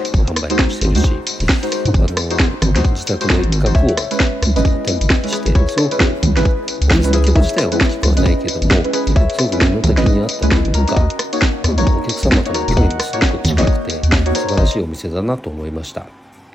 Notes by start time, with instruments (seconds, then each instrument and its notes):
0.05 closed hi-hat, tambourine
0.14 wobble bass G#1, kick, tambourine
0.27 open hi-hat
0.36 cross-stick, open hi-hat, tambourine
0.50 synth stab G#3 D#4 F#4 C5, closed hi-hat, tambourine
0.59 kick, snare, tambourine
0.81 wobble bass G#1, open hi-hat, tambourine
0.95 wobble bass D#2, synth stab G#3 D#4 F#4 C5, closed hi-hat, tambourine
1.04 kick, tambourine
1.27 open hi-hat, tambourine
1.40 wobble bass D#1, closed hi-hat, tambourine
1.49 kick, snare, tambourine
1.63 synth stab G#3 D#4 F#4 C5, closed hi-hat
1.72 synth stab G#3 D#4 F#4 C5, cross-stick, open hi-hat, tambourine
1.85 wobble bass G#2, closed hi-hat, tambourine
1.94 wobble bass G#1, kick, tambourine
2.08 open hi-hat
2.17 cross-stick, open hi-hat, tambourine
2.30 synth stab G#3 D#4 F#4 C5, closed hi-hat, tambourine
2.39 kick, snare, tambourine
2.62 wobble bass G#1, cross-stick, open hi-hat, tambourine, high conga
2.76 wobble bass D#2, synth stab G#3 D#4 F#4 C5, snare, closed hi-hat, tambourine
2.85 kick, tambourine
3.07 open hi-hat, tambourine
3.21 synth stab G#3 D#4 F#4 C5, closed hi-hat, tambourine
3.30 synth stab G#3 F#4 C5, kick, snare
3.43 wobble bass G#1, closed hi-hat
3.52 open hi-hat, tambourine
3.66 synth stab G#3 D#4 F#4 C5, closed hi-hat, tambourine
3.74 wobble bass C#2, harp C#5 E5, kick, tambourine
3.89 open hi-hat
3.97 cross-stick, open hi-hat, tambourine
4.11 synth stab G#3 C#4 E4 B4, closed hi-hat, tambourine
4.20 kick, snare, tambourine
4.42 wobble bass C#2, cross-stick, open hi-hat, tambourine
4.56 wobble bass G#1, synth stab G#3 C#4 E4 B4, harp B4 D#5, closed hi-hat, tambourine
4.65 kick, tambourine
4.88 open hi-hat, tambourine
5.01 wobble bass G#1, closed hi-hat, tambourine
5.10 kick, snare, tambourine
5.24 synth stab G#3 C#4 E4 B4, closed hi-hat
5.32 synth stab G#3 C#4 E4 B4, harp G#4 B4, cross-stick, open hi-hat, tambourine
5.46 wobble bass G#1, closed hi-hat, tambourine
5.55 wobble bass C#2, harp E4 C#5, kick, tambourine
5.69 open hi-hat
5.78 cross-stick, open hi-hat, tambourine
5.91 synth stab G#3 C#4 E4 B4, closed hi-hat, tambourine
6.00 kick, snare, tambourine
6.23 wobble bass C#2, open hi-hat, tambourine, high conga
6.36 wobble bass G#1, synth stab G#3 C#4 E4 B4, harp G#4 B4, snare, closed hi-hat, tambourine
6.45 kick, tambourine
6.68 open hi-hat, tambourine
6.81 wobble bass C#2, closed hi-hat, tambourine
6.90 kick, snare, tambourine
7.04 synth stab G#3 C#4 E4 B4, closed hi-hat
7.13 synth stab G#3 C#4 E4 B4, harp E4 G#4, open hi-hat, tambourine
7.27 closed hi-hat, tambourine
7.35 wobble bass C#2, harp C#5 E5, kick
7.49 open hi-hat
7.58 cross-stick, open hi-hat, tambourine
7.72 synth stab G#3 C#4 E4 B4, closed hi-hat, tambourine
7.81 kick, snare, tambourine
8.03 wobble bass C#2, cross-stick, open hi-hat, tambourine
8.16 wobble bass G#1, synth stab G#3 C#4 E4 B4, harp B4 D#5, closed hi-hat, tambourine
8.26 kick, tambourine
8.48 open hi-hat, tambourine
8.62 wobble bass G#1, closed hi-hat, tambourine
8.71 kick, snare, tambourine
8.84 synth stab G#3 C#4 E4 B4, closed hi-hat
8.93 synth stab G#3 C#4 E4 B4, harp G#4 B4, cross-stick, open hi-hat, tambourine
9.07 wobble bass G#1, closed hi-hat, tambourine
9.15 wobble bass C#2, harp C#5 E5, kick, tambourine
9.30 open hi-hat
9.39 cross-stick, open hi-hat, tambourine
9.52 synth stab G#3 C#4 E4 B4, closed hi-hat, tambourine
9.61 kick, snare, tambourine
9.84 wobble bass C#2, open hi-hat, tambourine, high conga
9.97 wobble bass G#1, synth stab G#3 C#4 E4 B4, harp B4 D#5, snare, closed hi-hat, tambourine
10.06 kick, tambourine
10.29 open hi-hat, tambourine
10.42 wobble bass C#2, synth stab G#3 C#4 E4 B4, closed hi-hat, tambourine
10.51 synth stab G#3 C#4 E4 B4, kick, snare, tambourine
10.65 wobble bass G#1, closed hi-hat
10.74 wobble bass C#2, harp C#4 A#4, open hi-hat, tambourine
10.88 synth stab G#3 C#4 E4 B4, closed hi-hat, tambourine
10.96 wobble bass D#2, harp F#4 D#5, kick, tambourine
11.10 open hi-hat
11.19 cross-stick, open hi-hat, tambourine
11.33 synth stab A#3 D#4 F#4 C#5, closed hi-hat, tambourine
11.42 kick, snare, tambourine
11.64 wobble bass D#2, cross-stick, open hi-hat, tambourine
11.77 wobble bass A#1, synth stab A#3 D#4 F#4 C#5, harp A#4 C#5, closed hi-hat, tambourine
11.87 kick, tambourine
12.09 open hi-hat, tambourine
12.23 wobble bass A#1, closed hi-hat, tambourine
12.32 kick, snare, tambourine
12.45 synth stab A#3 D#4 F#4 C#5, closed hi-hat
12.54 synth stab A#3 D#4 F#4 C#5, harp F#4 A#4, cross-stick, open hi-hat, tambourine
12.68 wobble bass D#1, closed hi-hat, tambourine
12.77 wobble bass D#2, harp D#5 F#5, kick, tambourine
12.91 open hi-hat
13.00 cross-stick, open hi-hat, tambourine
13.13 synth stab A#3 D#4 F#4 C#5, closed hi-hat, tambourine
13.22 kick, snare, tambourine
13.45 wobble bass D#2, open hi-hat, tambourine, high conga
13.58 wobble bass A#1, synth stab A#3 D#4 F#4 C#5, harp F#4 D#5, snare, closed hi-hat, tambourine
13.67 kick, tambourine
13.90 open hi-hat, tambourine
14.03 wobble bass D#2, closed hi-hat, tambourine
14.12 kick, snare, tambourine
14.26 synth stab A#3 D#4 F#4 C#5, closed hi-hat
14.35 synth stab G#3 D#4 F#4 C5, harp A#4 C#5, open hi-hat, tambourine
14.49 closed hi-hat, tambourine
14.57 wobble bass G#1, harp C5 D#5, kick, tambourine
14.71 open hi-hat